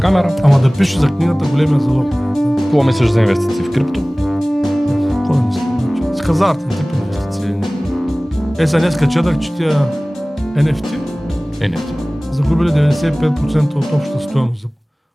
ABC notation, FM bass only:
X:1
M:9/8
L:1/16
Q:3/8=87
K:Gmix
V:1 name="FM bass" clef=bass
G,,2 z2 G,, z G,, G,,4- G,, F,,2 F,,4 | G,,2 z2 G,, z G,, G,,4- G,, F,,2 F,,4 | G,,2 z2 G,, z G,, G,,4- G,, F,,2 F,,4 | G,,2 z2 G,, z G,, G,,4- G,, F,,2 F,,4 |
C,,2 E,,3 A,,,2 z A,,,2 z8 | F,,, z A,,,2 z F,,,2 A,,,4 F,,,2 A,,,3 B,,, z | C,,2 E,,3 A,,,2 z A,,,2 z8 |]